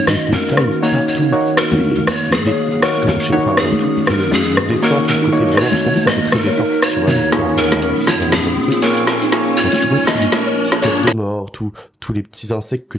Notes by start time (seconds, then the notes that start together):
Already playing: D#3 A#3 D#4 F#4 C#5 F5, riser
0.07 D#5, cross-stick, high conga, low conga
0.23 shaker
0.32 C#4 A#4, high conga, low conga, shaker
0.48 shaker
0.57 cross-stick, high conga
0.72 F#4, shaker
0.82 A#3 D#4 F#4 C#5, shaker
0.98 shaker
1.08 C#5
1.22 D#4, shaker
1.32 A#3 D#4 F#4 A#4 C#5, shaker
1.48 shaker
1.57 F#4 A#4, cross-stick
1.72 F#4, high conga, low conga, shaker
1.83 shaker
1.98 high conga, shaker
2.07 A#3 C#5, cross-stick, high conga, low conga
2.22 A#3, shaker
2.32 G#4, cross-stick, high conga, shaker
2.47 C#5, shaker
2.72 G#4, shaker
2.82 A#3 D#4 F#4 A#4 C#5, cross-stick, shaker
2.97 A#3, shaker
3.07 A#4, high conga, low conga
3.23 shaker
3.32 A#3 D#4 F#4 C#5, shaker
3.47 C#4, shaker
3.57 G#4, cross-stick
3.72 high conga, shaker
3.82 C#4, shaker
3.97 high conga, shaker
4.07 A#4, cross-stick, high conga, low conga
4.23 shaker
4.31 C#4 G#4, high conga, low conga, shaker
4.48 shaker
4.57 cross-stick, high conga
4.72 F#4, shaker
4.82 A#3 D#4 F#4 A#4 C#5, shaker
4.98 shaker
5.07 A#4
5.22 D#4, shaker
5.32 A#3 D#4 F#4 A#4 C#5, shaker
5.48 D#5, shaker
5.57 F#4 C#5, cross-stick
5.72 F#4, high conga, low conga, shaker
5.83 shaker
5.97 high conga, shaker
6.07 A#3 D#5, cross-stick, high conga, low conga
6.22 A#3, shaker
6.32 A#4, cross-stick, high conga, shaker
6.47 C#5, shaker
6.57 D#4
6.72 D#4, shaker
6.82 F#4 C#5, cross-stick, shaker
6.97 C#5, shaker
7.07 C#5, high conga, low conga
7.23 shaker
7.32 A#2 F3 A#3 C#4 D#4 F4 G#4 C#5, snare, closed hi-hat, shaker
7.47 C#4, shaker
7.57 A#4
7.71 snare, closed hi-hat, high conga, shaker
7.82 C#4, closed hi-hat, shaker
7.97 high conga, shaker
8.07 F4 C#5, snare, high conga, low conga
8.22 closed hi-hat, shaker
8.32 C#4 G#4, snare, closed hi-hat, high conga, low conga, shaker
8.48 shaker
8.57 high conga
8.72 F4, closed hi-hat, shaker
8.82 A#3 F4 G#4 A#4 C#5, closed hi-hat, shaker
8.97 closed hi-hat, shaker
9.07 A#4, snare
9.22 D#4, closed hi-hat, shaker
9.32 A#3 F4 G#4 A#4 C#5, snare, closed hi-hat, shaker
9.48 shaker
9.57 F4 C#5
9.72 F4, closed hi-hat, high conga, low conga, shaker
9.82 closed hi-hat, shaker
9.97 high conga, shaker
10.07 A#3 D#5, snare, high conga, low conga
10.22 A#3, closed hi-hat, shaker
10.32 A#4, snare, closed hi-hat, high conga, shaker
10.47 C#5, shaker
10.72 G#4, snare, closed hi-hat, shaker
10.82 A#3 F4 G#4 C#5, closed hi-hat, shaker
10.97 A#3, closed hi-hat, shaker
11.07 C#5, snare, high conga, low conga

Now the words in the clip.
des détails partout. Des, des, comme chez- enfin, dans tout le, le- le dessin, tout le côté vraiment, parce qu'en plus ça fait très dessin, tu vois, Mm. euh, dans, dans, dans, la, dans la vision du truc. Quand tu vois tous les petites têtes de mort, tous tous les petits insectes que